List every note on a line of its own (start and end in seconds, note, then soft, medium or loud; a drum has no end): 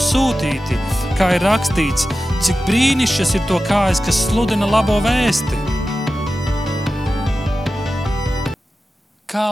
0.00 1.68 D3 medium
0.00 0.10 F#3 medium
0.00 1.67 A3 medium
0.00 0.11 D4 medium
0.00 0.11 D4 soft
0.00 0.12 F#4 soft
0.00 0.11 B4 medium
0.00 0.11 D5 loud
0.00 0.11 D5 medium
0.00 0.16 D6 loud
0.11 0.28 G1 loud
0.11 3.26 G3 medium
0.11 0.41 A3 medium
0.11 4.84 B3 medium
0.11 0.31 D4 medium
0.11 0.42 D4 medium
0.11 1.69 G4 medium
0.11 0.30 A4 loud
0.11 0.41 A4 medium
0.11 0.40 B4 medium
0.11 0.52 D5 loud
0.11 0.49 B5 loud
0.11 kick loud
0.11 open hi-hat loud
0.31 0.48 G1 loud
0.31 0.51 E4 medium
0.31 0.50 C#5 medium
0.31 open hi-hat medium
0.41 0.70 D4 medium
0.41 0.71 A4 medium
0.41 0.71 B4 medium
0.50 0.68 G1 loud
0.50 0.71 D4 medium
0.50 0.70 B4 medium
0.50 1.12 E5 medium
0.50 1.66 A5 medium
0.50 snare loud
0.50 open hi-hat loud
0.71 0.88 G2 loud
0.71 1.01 A3 medium
0.71 0.91 C#4 medium
0.71 1.01 D4 medium
0.71 0.90 A4 medium
0.71 1.01 A4 medium
0.71 1.00 B4 medium
0.71 kick loud
0.71 open hi-hat medium
0.91 1.07 G1 loud
0.91 1.10 B3 medium
0.91 1.09 G4 medium
0.91 kick loud
0.91 open hi-hat loud
1.01 1.42 D4 soft
1.01 1.41 A4 medium
1.01 1.40 B4 medium
1.10 1.27 G1 medium
1.10 1.30 B3 medium
1.10 1.30 G4 medium
1.10 1.30 F#5 medium
1.10 kick loud
1.10 open hi-hat medium
1.30 1.47 G1 loud
1.30 1.50 D4 medium
1.30 1.50 A4 medium
1.30 1.71 G5 loud
1.30 snare loud
1.30 open hi-hat medium
1.41 1.72 D4 soft
1.41 1.71 A4 soft
1.41 1.70 B4 medium
1.50 1.67 F#1 medium
1.50 1.71 D4 medium
1.50 1.70 B4 medium
1.50 open hi-hat medium
1.70 1.87 E1 loud
1.70 3.28 E3 medium
1.70 2.00 F#3 medium
1.70 1.91 B3 medium
1.70 2.01 B3 medium
1.70 1.90 G4 loud
1.70 3.28 G4 medium
1.70 2.00 G4 medium
1.70 1.99 B4 medium
1.70 2.12 C#6 loud
1.70 3.34 E6 loud
1.70 kick loud
1.70 open hi-hat loud
1.90 2.07 E1 loud
1.90 2.10 D4 medium
1.90 2.10 B4 medium
1.90 kick loud
1.90 open hi-hat medium
2.00 2.29 B3 medium
2.00 2.30 G4 medium
2.00 2.30 B4 medium
2.10 2.27 E1 loud
2.10 2.30 E4 medium
2.10 2.29 A4 medium
2.10 2.51 B5 loud
2.10 snare loud
2.10 open hi-hat medium
2.29 2.46 E2 loud
2.29 2.60 F#3 medium
2.29 2.60 B3 medium
2.29 2.49 B3 medium
2.29 2.49 G4 medium
2.29 2.59 G4 medium
2.29 2.58 B4 medium
2.29 kick loud
2.29 open hi-hat medium
2.50 2.66 E1 loud
2.50 2.70 B3 medium
2.50 2.69 F#4 medium
2.50 2.91 G5 loud
2.50 kick loud
2.50 open hi-hat loud
2.59 3.00 B3 soft
2.59 3.00 G4 soft
2.59 2.98 B4 medium
2.70 2.87 E1 medium
2.70 2.90 A3 medium
2.70 2.89 F#4 medium
2.70 open hi-hat medium
2.90 3.06 E1 loud
2.90 3.10 E4 medium
2.90 3.09 A4 medium
2.90 3.11 F#5 medium
2.90 snare loud
2.90 open hi-hat medium
2.99 3.28 B3 soft
2.99 3.29 G4 soft
2.99 3.29 B4 medium
3.09 3.26 G1 loud
3.09 3.29 D4 medium
3.09 3.29 B4 medium
3.09 3.29 E5 medium
3.09 open hi-hat medium
3.29 3.46 A1 loud
3.29 4.87 C#3 medium
3.29 4.87 E3 medium
3.29 8.02 A3 medium
3.29 3.59 B3 medium
3.29 3.49 C#4 medium
3.29 6.44 E4 medium
3.29 3.59 E4 medium
3.29 3.49 A4 loud
3.29 3.59 A4 medium
3.29 3.58 C#5 medium
3.29 3.71 E5 medium
3.29 3.70 C#6 loud
3.29 kick loud
3.29 open hi-hat loud
3.49 3.66 A1 loud
3.49 3.68 E4 medium
3.49 3.68 C#5 medium
3.49 open hi-hat medium
3.59 3.88 E4 medium
3.59 3.89 A4 medium
3.59 3.89 C#5 medium
3.69 3.90 A1 loud
3.69 3.89 E4 medium
3.69 3.89 B4 medium
3.69 4.29 F#5 medium
3.69 4.06 B5 medium
3.69 snare loud
3.69 open hi-hat medium
3.88 4.05 A2 loud
3.88 4.19 B3 medium
3.88 4.09 C#4 medium
3.88 4.19 E4 medium
3.88 4.09 A4 medium
3.88 4.18 A4 medium
3.88 4.17 C#5 medium
3.88 kick loud
3.88 open hi-hat medium
4.09 4.25 A1 loud
4.09 4.28 A3 medium
4.09 4.28 F#4 medium
4.09 4.65 C#6 loud
4.09 kick loud
4.09 open hi-hat loud
4.18 4.59 E4 medium
4.18 4.58 A4 medium
4.18 4.57 C#5 medium
4.28 4.45 A1 loud
4.28 4.49 A3 medium
4.28 4.49 F#4 medium
4.28 kick loud
4.28 snare soft
4.28 open hi-hat medium
4.48 4.65 A1 loud
4.48 4.69 C#4 medium
4.48 4.68 A4 medium
4.48 4.70 A5 loud
4.48 snare loud
4.48 open hi-hat medium
4.58 4.88 E4 medium
4.58 4.88 A4 soft
4.58 4.88 C#5 medium
4.68 4.85 C#2 medium
4.68 4.88 D4 medium
4.68 4.88 B4 medium
4.68 4.90 G5 loud
4.68 open hi-hat medium
4.82 4.89 E6 medium
4.88 5.05 D2 loud
4.88 8.03 D3 medium
4.88 6.46 E3 medium
4.88 6.46 F#3 medium
4.88 5.18 A3 medium
4.88 5.18 D4 medium
4.88 5.08 D4 medium
4.88 5.17 F#4 medium
4.88 5.07 A4 loud
4.88 5.16 D5 medium
4.88 5.09 F#5 loud
4.88 5.25 D6 loud
4.88 kick loud
4.88 open hi-hat loud
5.08 5.24 D2 loud
5.08 5.28 E4 medium
5.08 5.27 C#5 medium
5.08 5.29 A5 medium
5.08 kick loud
5.08 open hi-hat medium
5.17 5.46 A3 soft
5.17 5.47 D4 medium
5.17 5.47 F#4 medium
5.17 5.47 D5 medium
5.27 5.44 D2 loud
5.27 5.47 D4 medium
5.27 5.47 B4 medium
5.27 5.49 B5 medium
5.27 5.69 D6 loud
5.27 snare loud
5.27 open hi-hat loud
5.47 5.64 D3 loud
5.47 5.77 A3 medium
5.47 5.68 C#4 medium
5.47 5.78 D4 medium
5.47 5.77 F#4 medium
5.47 5.67 A4 medium
5.47 5.76 D5 medium
5.47 5.66 A5 loud
5.47 kick medium
5.47 open hi-hat medium
5.66 5.84 D2 loud
5.66 5.86 A3 medium
5.66 5.85 F#4 medium
5.66 5.86 B5 loud
5.66 6.49 E6 medium
5.66 kick loud
5.66 open hi-hat loud
5.77 6.17 A3 soft
5.77 6.17 D4 soft
5.77 6.16 F#4 soft
5.77 6.15 D5 medium
5.87 6.04 D2 medium
5.87 6.07 A3 medium
5.87 6.07 F#4 medium
5.87 6.08 B5 medium
5.87 open hi-hat medium
6.06 6.23 D2 loud
6.06 6.26 D4 medium
6.06 6.26 A4 medium
6.06 6.29 C#6 loud
6.06 snare loud
6.06 open hi-hat medium
6.16 6.45 A3 soft
6.16 6.46 D4 medium
6.16 6.47 F#4 soft
6.16 6.47 D5 medium
6.26 6.43 F#1 loud
6.26 6.46 D4 medium
6.26 6.46 B4 medium
6.26 6.65 B5 loud
6.26 open hi-hat medium
6.46 6.63 G1 loud
6.46 8.04 G3 medium
6.46 6.77 A3 medium
6.46 8.54 B3 medium
6.46 6.77 D4 medium
6.46 6.67 D4 medium
6.46 8.04 G4 medium
6.46 6.66 A4 loud
6.46 6.76 A4 medium
6.46 6.75 B4 medium
6.46 8.11 D6 medium
6.46 kick loud
6.46 open hi-hat loud
6.66 6.83 G1 loud
6.66 6.87 E4 medium
6.66 6.86 C#5 medium
6.66 6.88 B5 medium
6.66 open hi-hat medium
6.77 7.06 D4 soft
6.77 7.06 A4 medium
6.77 7.06 B4 medium
6.86 7.03 G1 loud
6.86 7.07 D4 medium
6.86 7.06 B4 medium
6.86 7.08 A5 medium
6.86 snare loud
6.86 open hi-hat medium
7.06 7.23 G2 loud
7.06 7.36 A3 medium
7.06 7.27 C#4 medium
7.06 7.37 D4 medium
7.06 7.26 A4 medium
7.06 7.36 A4 medium
7.06 7.35 B4 medium
7.06 7.28 G5 loud
7.06 kick loud
7.06 open hi-hat medium
7.26 7.43 G1 loud
7.26 7.46 B3 medium
7.26 7.46 G4 medium
7.26 7.48 E5 medium
7.26 kick loud
7.26 open hi-hat loud
7.36 7.76 D4 soft
7.36 7.75 A4 medium
7.36 7.75 B4 medium
7.46 7.62 G1 loud
7.46 7.66 B3 medium
7.46 7.66 G4 medium
7.46 7.68 D5 medium
7.46 kick loud
7.46 open hi-hat medium
7.66 7.82 G1 loud
7.66 7.85 D4 medium
7.66 7.86 A4 medium
7.66 8.05 E5 medium
7.66 snare loud
7.66 open hi-hat medium
7.75 8.06 D4 soft
7.75 8.06 A4 medium
7.75 8.05 B4 medium
7.85 8.02 F#1 medium
7.85 8.06 D4 medium
7.85 8.05 B4 medium
7.85 open hi-hat medium
8.05 8.22 E1 loud
8.05 8.54 E3 medium
8.05 8.35 F#3 medium
8.05 8.54 G3 medium
8.05 8.35 B3 medium
8.05 8.26 B3 medium
8.05 8.25 G4 loud
8.05 8.54 G4 medium
8.05 8.35 G4 medium
8.05 8.34 B4 medium
8.05 8.47 B5 loud
8.05 8.54 E6 loud
8.05 kick loud
8.05 open hi-hat loud
8.26 8.42 E1 loud
8.26 8.46 D4 medium
8.26 8.45 B4 medium
8.26 kick loud
8.26 open hi-hat medium
8.35 8.54 B3 soft
8.35 8.54 G4 medium
8.35 8.54 B4 medium
8.45 8.54 E1 loud
8.45 8.54 E4 medium
8.45 8.54 A4 medium
8.45 8.54 A5 medium
8.45 snare loud
8.45 open hi-hat medium